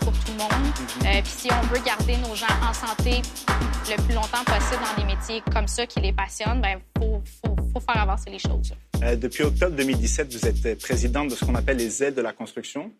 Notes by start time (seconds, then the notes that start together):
0.01 kick, closed hi-hat, shaker
0.14 snare, shaker
0.26 snare, closed hi-hat, open hi-hat
0.39 snare, closed hi-hat, shaker
0.51 kick, snare, clap, closed hi-hat, shaker
0.63 snare, shaker
0.76 closed hi-hat, open hi-hat
0.88 snare, closed hi-hat, shaker
1.01 kick, closed hi-hat, shaker
1.13 snare, closed hi-hat, shaker
1.25 snare, closed hi-hat, open hi-hat
1.38 shaker
1.50 kick, snare, clap, closed hi-hat, shaker
1.62 snare, shaker
1.75 closed hi-hat, open hi-hat
1.88 closed hi-hat, shaker
2.00 kick, closed hi-hat, shaker
2.12 snare, shaker
2.24 open hi-hat
2.37 snare, closed hi-hat, shaker
2.49 kick, snare, clap, closed hi-hat, shaker
2.62 snare, shaker
2.74 closed hi-hat, open hi-hat
2.87 closed hi-hat, shaker
2.99 kick, closed hi-hat, shaker
3.12 snare, open hi-hat, shaker
3.24 closed hi-hat, open hi-hat
3.36 closed hi-hat, shaker
3.48 kick, snare, clap, closed hi-hat, shaker
3.61 kick, snare, closed hi-hat, shaker
3.73 closed hi-hat, open hi-hat
3.85 closed hi-hat, shaker
3.98 kick, closed hi-hat, shaker
4.10 snare, closed hi-hat, shaker
4.23 snare, closed hi-hat, open hi-hat
4.35 snare, closed hi-hat, shaker
4.47 kick, snare, clap, closed hi-hat, shaker
4.60 snare, closed hi-hat, shaker
4.73 closed hi-hat, open hi-hat
4.85 snare, closed hi-hat, shaker
4.97 kick
5.47 kick
5.97 kick
6.46 kick
6.96 kick
7.45 kick
7.58 kick
7.95 kick
8.45 kick
8.94 kick, shaker
9.08 shaker
9.32 shaker
9.43 kick, shaker
9.56 shaker
9.81 shaker
9.93 kick, shaker
10.06 shaker
10.31 shaker
10.42 kick, shaker
10.55 shaker
10.80 shaker
10.92 kick, shaker
11.05 shaker
11.30 shaker
11.42 kick, shaker
11.55 kick, shaker
11.79 shaker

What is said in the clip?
pour tout le monde. Mm-hmm. Euh, puis si on veut garder nos gens en santé le plus longtemps possible dans des métiers comme ça qui les passionnent, il ben, faut, faut, faut, faire avancer les choses. Euh, depuis octobre 2017, vous êtes présidente de ce qu'on appelle les ailes de la construction.